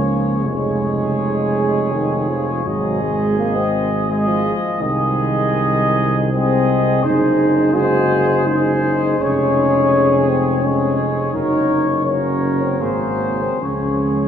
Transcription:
Already playing: tuba C#2, trombone F3, euphonium A#3, flugelhorn G#4, trumpet section C#5
0.45 tuba F1, trombone G#3, euphonium G#3, flugelhorn G#4, trumpet section C#5
1.93 euphonium D#3
2.29 euphonium F3
2.65 tuba G#1, euphonium F#3, trombone G#3, flugelhorn G#4, trumpet section D#5
3.01 euphonium G#3
3.38 euphonium A#3
3.55 euphonium C4
4.08 trombone G#3, euphonium G#3, flugelhorn G#4, trumpet section D#5
4.27 euphonium F3
4.80 tuba C2, euphonium D#3, trombone G#3, flugelhorn G#4, trumpet section D#5
6.32 trombone G#3, euphonium C4, flugelhorn G#4, trumpet section D#5
7.02 tuba F#1, trombone G#3, euphonium D#4, flugelhorn G#4, trumpet section C5
7.73 trombone G#3, euphonium F#4, flugelhorn G#4, trumpet section C5
8.46 trombone G#3, euphonium D#4, flugelhorn G#4, trumpet section C5
9.18 tuba F1, trombone G#3, euphonium C#4, flugelhorn G#4, trumpet section C#5
10.28 euphonium C4
10.62 trombone G#3, euphonium C#4, flugelhorn G#4, trumpet section C#5
11.32 tuba F#1, trombone F#3, euphonium D#4, flugelhorn A#4, trumpet section C#5
12.04 trombone F#3, euphonium C#4, flugelhorn A#4, trumpet section C#5
12.62 euphonium C4
12.80 tuba G#1, trombone F#3, euphonium A#3, flugelhorn G#4, trumpet section C5
13.42 euphonium C4
13.60 tuba C#2, trombone F3, euphonium C#4, flugelhorn G#4, trumpet section C#5

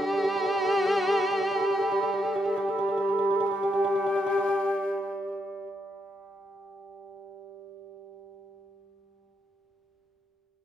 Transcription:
Already playing: guzheng G3 D4 G4, hammered dulcimer A3 C4, erhu G4
0.02 hammered dulcimer G3
0.06 xiao G4
0.13 hammered dulcimer G3
0.18 xiao A4
0.24 hammered dulcimer G3
0.29 xiao G4
0.36 hammered dulcimer G3, xiao A4
0.46 hammered dulcimer G3
0.52 xiao G4
0.57 hammered dulcimer G3
0.64 hammered dulcimer G3, xiao A4
0.75 hammered dulcimer G3, xiao G4
0.86 hammered dulcimer G3, xiao A4
0.97 hammered dulcimer G3, xiao G4
1.07 hammered dulcimer G3, xiao A4
1.19 hammered dulcimer G3, xiao G4
1.31 hammered dulcimer G3, xiao A4
1.40 hammered dulcimer G3, xiao G4
1.51 hammered dulcimer G3
1.55 xiao A4
1.61 hammered dulcimer G3
1.67 hammered dulcimer G3, xiao G4
1.79 hammered dulcimer G3, xiao A4
1.90 hammered dulcimer G3, xiao G4
2.01 hammered dulcimer G3, xiao A4
2.11 hammered dulcimer G3, xiao G4
2.23 hammered dulcimer G3, xiao A4
2.35 hammered dulcimer G3, xiao G4
2.45 hammered dulcimer G3, xiao A4
2.57 hammered dulcimer G3, xiao G4
2.68 hammered dulcimer G3, xiao A4
2.79 hammered dulcimer G3, xiao G4
2.88 hammered dulcimer G3, xiao A4
2.97 hammered dulcimer G3
3.02 xiao G4
3.09 hammered dulcimer G3
3.13 xiao A4
3.19 hammered dulcimer G3
3.25 xiao G4
3.31 hammered dulcimer G3
3.36 xiao A4
3.40 hammered dulcimer G3
3.47 xiao G4
3.51 hammered dulcimer G3
3.63 hammered dulcimer G3
3.73 hammered dulcimer G3
3.84 hammered dulcimer G3
3.95 hammered dulcimer G3
4.06 hammered dulcimer G3
4.15 hammered dulcimer G3
4.26 hammered dulcimer G3
4.38 hammered dulcimer G3
4.49 hammered dulcimer G3

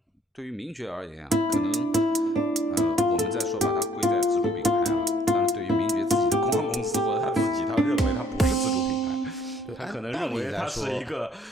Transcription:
1.31 nylon-string guitar E4, closed hi-hat
1.52 nylon-string guitar D4, closed hi-hat
1.74 closed hi-hat
1.94 nylon-string guitar E4, closed hi-hat
2.15 closed hi-hat
2.35 nylon-string guitar D4
2.56 closed hi-hat
2.77 nylon-string guitar E4, closed hi-hat
2.98 nylon-string guitar F4, closed hi-hat
3.18 nylon-string guitar A4, closed hi-hat
3.40 closed hi-hat
3.61 nylon-string guitar G4, closed hi-hat
3.82 closed hi-hat
4.03 nylon-string guitar F4, closed hi-hat
4.23 closed hi-hat
4.44 nylon-string guitar A4
4.65 nylon-string guitar F4, closed hi-hat
4.86 nylon-string guitar E4, closed hi-hat
5.07 closed hi-hat
5.27 nylon-string guitar F4, closed hi-hat
5.48 closed hi-hat
5.69 nylon-string guitar E4
5.89 closed hi-hat
6.11 nylon-string guitar F4, closed hi-hat
6.32 nylon-string guitar G4, closed hi-hat
6.52 nylon-string guitar A4, closed hi-hat
6.74 closed hi-hat
6.94 nylon-string guitar G4, closed hi-hat
7.36 nylon-string guitar E4
7.77 nylon-string guitar D4
7.98 nylon-string guitar C4, kick, snare
8.40 nylon-string guitar C4, kick, crash

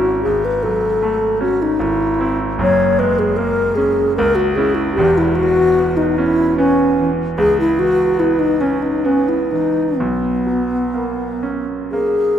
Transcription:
Already playing: grand piano G#1 C#4 E4, alto flute F#4
0.23 grand piano G#1, alto flute G#4
0.45 alto flute B4
0.63 grand piano F#3, alto flute A4
1.02 grand piano A3
1.41 grand piano C#4, alto flute F#4
1.62 alto flute D#4
1.80 grand piano G#1, alto flute E4
2.19 grand piano C4 E4
2.58 grand piano F#1 F#2, alto flute C#5
2.99 grand piano G#3, alto flute B4
3.19 alto flute G#4
3.37 grand piano A#3, alto flute A#4
3.76 grand piano C#4, alto flute G#4
4.17 grand piano C#2, alto flute A#4
4.35 alto flute F#4
4.55 grand piano C#4 E4, alto flute G#4
4.75 alto flute E4
4.94 grand piano E1, alto flute G4
4.99 grand piano E2
5.18 alto flute E4
5.36 grand piano E3, alto flute F#4
5.78 grand piano B3
5.97 alto flute D#4
6.18 grand piano C#4, alto flute E4
6.58 grand piano B3, alto flute C#4
7.00 grand piano E3
7.38 grand piano C#2, alto flute G#4
7.60 alto flute E4
7.78 grand piano E3, alto flute F#4
8.20 grand piano B3, alto flute E4
8.39 alto flute D#4
8.61 alto flute C#4, grand piano C#4
8.83 alto flute D#4
9.04 grand piano B3, alto flute C#4
9.29 alto flute E4
9.52 grand piano E3, alto flute D#4
9.99 grand piano B1, alto flute B3
10.47 grand piano F#3
10.94 grand piano A#3
11.43 grand piano C#4
11.91 grand piano A#3, alto flute G#4

